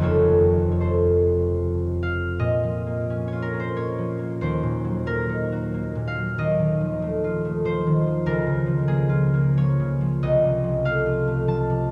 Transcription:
0.00 2.44 F1 medium
0.00 2.42 F2 medium
0.00 2.62 F3 medium
0.00 2.43 A3 soft
0.00 3.31 F4 medium
0.00 0.70 C#5 medium
0.05 0.80 A4 medium
0.71 0.86 C#5 medium
0.80 2.44 A4 medium
0.80 2.44 C5 medium
2.03 4.44 F5 medium
2.39 4.44 A#2 medium
2.39 3.84 D#5 medium
2.64 3.97 F3 soft
2.86 3.75 A#3 soft
3.10 3.53 C#4 medium
3.28 3.56 C#5 medium
3.32 4.45 F4 medium
3.42 3.71 A#4 medium
3.54 4.44 C#4 soft
3.60 3.88 C5 medium
3.76 4.18 A#3 soft
3.76 4.44 C#5 medium
3.98 4.45 F3 soft
4.19 5.05 A#3 soft
4.41 6.37 D#2 medium
4.41 5.54 C5 medium
4.63 5.94 A#2 soft
4.84 6.16 F#3 soft
5.06 5.73 A#3 soft
5.06 6.40 A#4 medium
5.29 8.28 D#4 medium
5.52 6.41 F#4 soft
5.74 6.41 A#3 soft
5.95 6.40 A#2 soft
6.07 6.60 F5 medium
6.17 6.40 F#3 soft
6.38 8.29 D#2 medium
6.38 8.29 D#5 medium
6.59 7.85 D#3 soft
6.81 7.64 F3 soft
7.02 7.44 A3 medium
7.24 9.08 F4 medium
7.45 8.29 A3 medium
7.65 8.05 F3 medium
7.65 8.29 C5 medium
7.87 8.29 D#3 soft
8.07 8.65 F3 soft
8.26 10.26 C#2 medium
8.26 10.26 A#4 medium
8.47 9.78 C#3 soft
8.66 9.56 F3 medium
8.87 9.32 A#3 medium
8.87 10.25 G#4 medium
9.09 11.05 F4 medium
9.34 10.24 A#3 medium
9.57 10.00 F3 medium
9.57 10.25 C#5 medium
9.80 10.25 C#3 medium
10.01 10.62 F3 soft
10.23 11.92 C2 medium
10.23 11.92 D#5 loud
10.44 11.68 C3 soft
10.64 11.47 F3 soft
10.85 11.26 A3 medium
10.85 11.92 F5 loud
11.06 11.92 F4 medium
11.27 11.92 A3 soft
11.47 11.91 F3 medium
11.47 11.92 A5 medium
11.70 11.92 C3 soft

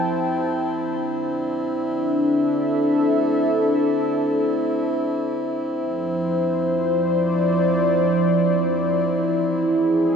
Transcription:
0.00 2.39 F3 medium
0.00 10.15 C4 medium
0.00 10.15 E4 medium
0.00 2.15 C5 medium
0.00 2.39 G5 medium
0.00 2.39 A5 medium
0.73 6.54 D4 medium
1.19 6.54 E5 medium
1.96 6.25 A4 medium
5.62 9.03 C5 medium
5.75 9.02 F3 medium
6.72 9.02 D5 medium
9.04 10.15 E4 medium
9.56 10.15 G#4 medium
9.70 10.15 E5 medium
9.89 10.15 D#5 medium

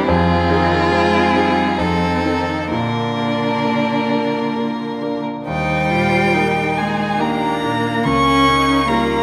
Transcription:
0.00 0.11 C4 medium
0.00 0.11 E4 medium
0.00 0.11 G4 medium
0.00 0.11 A#4 medium
0.07 0.49 F2 medium
0.07 0.51 F3 medium
0.07 0.89 C4 medium
0.07 1.80 F4 medium
0.07 1.80 G#4 medium
0.50 0.93 D#3 medium
0.50 0.88 C4 medium
0.50 0.88 D#4 medium
0.50 0.88 G#4 medium
0.91 1.35 G#3 medium
0.91 1.77 C4 medium
0.91 1.31 C4 medium
0.91 1.31 D#4 medium
0.91 1.31 G#4 medium
1.33 1.80 G3 medium
1.33 1.75 C4 soft
1.33 1.75 D#4 medium
1.33 1.75 G#4 soft
1.78 2.23 F2 medium
1.78 2.25 F3 medium
1.78 2.70 C4 medium
1.78 2.73 D#4 medium
1.78 2.69 A4 medium
2.24 2.69 D#3 medium
2.24 2.68 C4 soft
2.24 2.68 D#4 soft
2.24 2.68 A4 medium
2.69 3.17 A#2 medium
2.69 5.21 D3 medium
2.69 5.23 A#3 medium
2.69 5.26 D4 medium
2.69 5.22 A#4 medium
3.18 3.60 A#3 soft
3.18 3.60 D4 soft
3.18 3.61 A#4 soft
3.65 4.07 A#3 soft
3.65 4.07 D4 soft
3.65 4.07 A#4 medium
4.11 4.52 A#3 soft
4.11 4.52 D4 soft
4.11 4.53 A#4 soft
4.56 4.98 A#3 soft
4.56 4.98 D4 soft
4.56 4.98 A#4 soft
5.02 5.43 A#3 soft
5.02 5.43 D4 soft
5.02 5.44 A#4 medium
5.46 8.01 D#2 medium
5.46 6.79 G3 medium
5.46 5.92 D#4 medium
5.46 6.35 C5 medium
5.46 6.79 G5 medium
5.90 6.60 A#2 soft
5.90 6.35 F4 medium
6.33 6.73 A#3 soft
6.33 7.21 D#4 medium
6.33 6.73 D#4 soft
6.33 6.75 A#4 medium
6.33 6.74 A#4 soft
6.76 7.20 G#3 medium
6.76 7.18 A#3 soft
6.76 7.21 G#4 medium
6.76 7.21 G#5 medium
7.19 7.58 A#3 soft
7.19 8.07 A#3 medium
7.19 8.05 D4 medium
7.19 7.58 D#4 soft
7.19 7.62 G4 medium
7.19 7.58 A#4 soft
7.19 8.06 A#5 medium
7.62 8.05 A#2 soft
7.62 8.86 A#4 medium
8.04 9.22 C#2 medium
8.04 8.88 C#4 loud
8.04 8.50 C#4 medium
8.04 8.89 C#6 medium
8.48 9.14 C#3 soft
8.48 8.89 D#4 medium
8.87 9.22 G3 soft
8.87 9.22 A#3 loud
8.87 9.22 D#4 soft
8.87 9.22 F4 medium
8.87 9.22 A#4 medium
8.87 9.22 A#5 medium

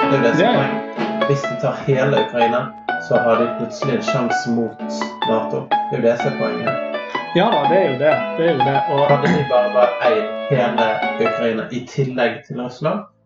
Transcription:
0.00 0.93 C#4 medium
0.00 0.92 E4 medium
0.00 0.90 A4 loud
0.00 kick loud
0.04 0.39 A2 medium
0.04 ride soft
0.50 0.75 A3 medium
0.50 0.75 C#4 medium
0.50 0.76 E4 medium
0.50 0.76 G#4 medium
0.50 ride soft
0.96 1.21 A3 medium
0.96 1.22 C#4 medium
0.96 1.22 E4 medium
0.96 1.22 G#4 medium
0.96 snare medium
0.96 ride medium
1.21 1.43 C#5 medium
1.21 ride soft
1.44 1.81 A2 soft
1.44 2.17 E5 medium
1.91 2.18 A3 medium
1.91 2.18 C#4 soft
1.91 2.18 E4 soft
1.91 2.18 G#4 medium
2.17 2.41 A5 medium
2.40 2.66 A3 soft
2.40 2.67 C#4 soft
2.40 2.66 E4 soft
2.40 2.67 G#4 soft
2.40 2.88 G#5 medium
2.89 3.26 E2 soft
2.89 3.14 F#5 medium
3.15 3.39 F#5 medium
3.34 3.63 A3 medium
3.34 3.82 E5 medium
3.38 3.63 C#4 soft
3.38 3.63 E4 soft
3.38 3.64 G#4 medium
3.82 4.09 A3 soft
3.82 4.09 C#4 soft
3.82 4.10 E4 soft
3.82 4.10 G#4 soft
3.82 4.07 D5 medium
4.08 4.32 E5 medium
4.30 4.68 D3 soft
4.30 5.01 F#5 medium
4.79 5.04 A3 medium
4.79 5.05 C#4 soft
4.79 5.05 D4 soft
4.79 5.05 F#4 medium
5.01 5.22 B5 medium
5.22 5.72 A5 medium
5.26 5.51 A3 medium
5.26 5.51 C#4 soft
5.26 5.51 D4 soft
5.26 5.52 F#4 medium
5.72 6.09 A2 soft
5.72 6.22 G#5 medium
6.20 6.46 A3 medium
6.20 6.46 C#4 soft
6.20 6.46 D4 medium
6.20 6.47 F#4 medium
6.20 6.67 D5 medium
6.20 6.67 F#5 medium
6.67 6.95 A3 soft
6.67 6.95 C#4 soft
6.67 6.95 D4 soft
6.67 6.95 F#4 soft
6.67 6.93 C#5 medium
6.67 6.95 E5 medium
6.94 7.17 B4 medium
6.94 7.18 D5 medium
7.15 7.54 E2 soft
7.15 7.52 G#5 medium
7.15 7.52 B5 medium
7.52 7.65 F#5 medium
7.52 7.64 A5 medium
7.64 7.91 G#3 medium
7.64 7.91 B3 soft
7.64 7.92 E4 soft
7.64 7.91 G#4 medium
7.64 8.12 E5 medium
7.64 8.10 G#5 medium
8.11 8.39 G#3 medium
8.11 8.39 B3 soft
8.11 8.39 E4 soft
8.11 8.40 G#4 medium
8.11 8.47 E5 medium
8.15 8.49 B4 medium
8.48 8.62 D5 medium
8.48 8.61 F#5 medium
8.60 8.98 B2 soft
8.60 8.69 E5 medium
8.60 8.69 G#5 medium
8.66 8.77 D5 medium
8.66 8.75 F#5 medium
8.75 8.98 E5 medium
8.75 8.97 G#5 medium
8.98 9.11 F#5 medium
8.98 9.09 A5 medium
9.08 9.34 G#3 medium
9.08 9.34 B3 medium
9.08 9.34 E4 soft
9.08 9.34 G#4 medium
9.08 9.84 B5 medium
9.15 9.81 G#5 medium
9.56 9.82 G#3 medium
9.56 9.83 B3 soft
9.56 9.82 E4 soft
9.56 9.83 G#4 medium
9.83 10.05 B4 medium
9.83 10.06 D5 medium
10.05 10.41 A2 medium
10.05 10.58 C#5 medium
10.05 10.60 E5 medium
10.53 10.78 A3 medium
10.53 10.78 C#4 medium
10.53 10.78 E4 medium
10.53 10.78 G#4 medium
10.58 10.75 B4 medium
10.58 10.79 D5 medium
10.78 10.99 F#5 medium
10.78 11.01 A5 medium
11.01 11.25 A3 medium
11.01 11.25 C#4 soft
11.01 11.25 E4 medium
11.01 11.25 G#4 medium
11.01 11.24 C#5 medium
11.01 11.25 F#5 medium
11.26 11.48 C#5 medium
11.26 11.48 E5 medium

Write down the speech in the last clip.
Det er jo det som er poenget. Hvis de tar hele Ukraina, så har de plutselig en sjanse mot Nato. Det er jo det som er poenget her. Ja da, det er jo det. det, er jo det. Og, Hadde de bare, bare eid hele Ukraina i tillegg til Russland,